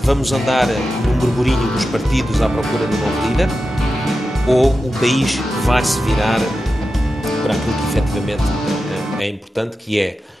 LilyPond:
<<
  \new Staff \with { instrumentName = "Transistor combo organ" } { \time 4/4 \key a \dorian \tempo 4 = 104 r2. r8 b'16 c''16 | d''8 g'8 a'16 fis'2~ fis'8 r16 | r4. a'16 b'16 c''8 a'8 b'16 a'8.~ | a'4.~ a'16 r4. r16 c''16 d''16 | }
  \new Staff \with { instrumentName = "Transistor combo organ" } { \clef bass \time 4/4 \key a \dorian r4. <c g b>4. r4 | <d fis a>1 | r4. <c g b>4. r4 | r4. <d fis a>2~ <d fis a>8 | }
  \new Staff \with { instrumentName = "Distorted electric guitar" } { \clef bass \time 4/4 \key a \dorian r8 <a, e a>16 r8 <a, e a>16 r4 <a, e a>16 <a, e a>16 r4 | r8 <d a d'>16 r8 <d a d'>16 r4 <d a d'>16 <d a d'>16 r4 | r8 <a, e a>16 r8 <a, e a>16 r4 <a, e a>16 <a, e a>16 r4 | r8 <d a d'>16 r8 <d a d'>16 r4 <d a d'>16 <d a d'>16 r4 | }
  \new Staff \with { instrumentName = "Picked electric bass" } { \clef bass \time 4/4 \key a \dorian a,,16 r16 a,16 r16 c,8 r16 e,8 c,8 r16 a,,8 c,8 | d,8 a,,8 d,8. a,,16 r16 c,16 a,,16 r16 d8 r8 | a,,16 r16 a,16 r16 c,8 r16 e,8 c,8 r16 a,,8 c,8 | d,8 a,,8 d,8. a,,16 r16 c,16 a,,16 r16 d8 r8 | }
  \new DrumStaff \with { instrumentName = "Drums" } \drummode { \time 4/4 <hh bd>8 hh8 <hh sn>8 hh16 bd16 hh8 <hh bd>8 <hh sn>8 <hh bd>8 | <hh bd>8 hh8 <hh sn>8 hh16 bd16 hh8 <hh bd>8 <hh sn>8 <hh bd>8 | <hh bd>8 hh8 <hh sn>8 hh16 bd16 hh8 <hh bd>8 <hh sn>8 <hh bd>8 | <hh bd>8 hh8 <hh sn>8 hh16 bd16 hh8 <hh bd>8 <hh sn>8 hh8 | }
>>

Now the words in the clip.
Vamos andar num burburinho dos partidos à procura do novo líder? Ou o país vai se virar para aquilo que efetivamente uh, uh, é importante, que é